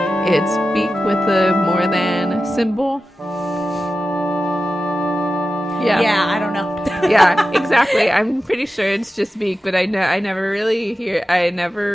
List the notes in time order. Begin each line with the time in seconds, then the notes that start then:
Already playing: D3
0.07 G3 E4 C#5 A5
0.49 A3
0.93 G3 E4 E5 G5
1.42 G3
1.96 A3 C#4 G5
3.19 D3 F3 D4 D5 A5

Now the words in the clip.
it's beak with a more than symbol. Yeah. Yeah, I don't know. yeah, exactly. I'm pretty sure it's just beak, but I know I never really hear I never